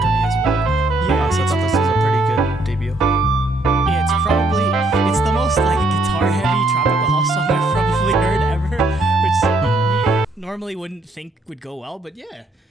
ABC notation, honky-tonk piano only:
X:1
M:4/4
L:1/16
Q:"Swing" 1/4=94
K:Ador
V:1 name="Honky-tonk piano"
z2 [^CEGB] z3 [CEGB] z3 [CEGB] z3 [CEGB] z | z2 [D=FAB] z3 [DFAB] z3 [DFAd] z3 [DFAB] z | z2 [EFAc] z3 [EFAB] z3 [EFAc] z3 [EFAc] z | z2 [EGB^c] z3 [EGBc] z3 [EGBc] z3 [EGBc] z |]